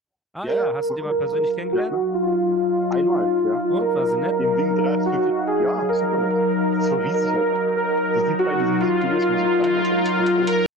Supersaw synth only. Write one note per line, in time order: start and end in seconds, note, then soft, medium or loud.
0.47 1.02 A#4 medium
1.10 1.64 A#4 medium
1.72 2.09 F#4 medium
2.14 2.51 F4 medium
2.56 3.73 F4 loud
3.81 4.35 A#4 loud
4.43 4.98 A#4 medium
5.06 5.42 F#4 medium
5.47 5.84 G#4 medium
5.89 7.06 A#4 loud
7.14 7.69 A#4 loud
7.76 8.31 A#4 medium
8.39 8.76 F#4 medium
8.81 9.17 F4 medium
9.22 10.39 F4 loud
10.47 10.66 A#4 loud